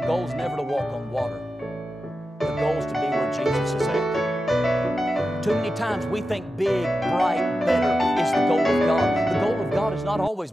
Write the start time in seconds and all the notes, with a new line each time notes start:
0.02 B1 D5
0.30 E5
0.39 D3 D4 G4 F#5
0.69 G5
0.77 A#1 D3 D4 G#4 D5
1.17 A1 D5
1.59 E3 A3 A4 C#5
2.03 E3 A3 A4
2.40 D2 A4 D5
2.57 C#5 E5
2.78 D3 A3 F#4
2.95 D5 F#5
3.12 D3 A3 F#4 C#5 E5
3.38 D5
3.46 C#2 A4
3.53 G4 B4
3.80 E3 A3 E4 A4
3.89 B4
3.94 F#4 A4
4.14 E3 A3 E4 A4 C#5
4.48 B1 B4 D5
4.64 C#5 E5
4.84 F#3 B3 D4
4.98 F#5
5.07 E5
5.16 G1 E3 B3 E4 B4 D5
5.49 A2 C#4 E4 A4 D5
5.88 E2 A4 C#5
6.30 A1
6.66 B1 B4 D5
6.84 C#5 E5
7.02 F#3 B3 D4 E5 G5
7.20 D5 F#5
7.36 F#3 B3 D4 C#5 E5
7.61 D5
7.67 E2 B4 E5
7.82 D5 F#5
8.00 G3 B3 D4 F#5 A5
8.16 E5 G5
8.33 G3 B3 D4 D5 F#5
8.58 E5
8.65 E2 G#3 B3 E4 G#4 C#5
8.81 B4 D5
8.98 A1 F#3 A3 D4 D5 F#5
9.16 E5
9.27 F#5
9.34 A1 G3 B3 E4 A4 C#5
9.71 D2 A4 D5
10.14 F#3 A3 D4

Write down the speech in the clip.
goal is never to walk on water, the goal is to be where Jesus is at. Too many times we think big, bright, better is the goal of God. The goal of God is not always